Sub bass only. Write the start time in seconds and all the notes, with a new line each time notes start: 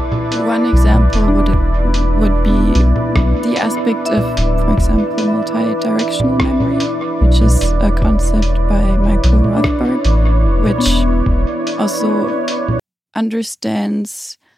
0.72 B1
1.13 E1
2.75 B1
3.15 B1
4.37 D1
4.78 E1
7.21 B1
7.61 E1
9.24 B1
10.05 A1
10.45 E1
10.86 E1
11.26 E1